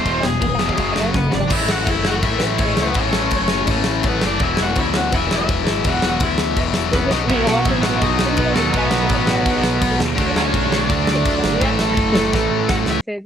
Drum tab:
CC |x---x---x-------|x---x---x---x---|x---x---x---x---|x---x---x---x---|
SD |--o---o---o-o-o-|--o---o---o---o-|--o---o---o---o-|--o---o---o---o-|
BD |o---o--oo---o---|o---o---o---o---|o---o---o---o---|o---o---o---o---|

CC |x---x---x-------|x---x---x---x---|x---x---x---x---|x---x---x---x---|
SD |--o---o---o-o-o-|--o---o---o---o-|--o---o---o---o-|--o---o---o---o-|
BD |o---o---o---o---|o---o---o---o---|o---o---o---o---|o---o---o---o---|

CC |x---x-----------|
SD |--o---o-o---o-o-|
BD |o---o---o---o---|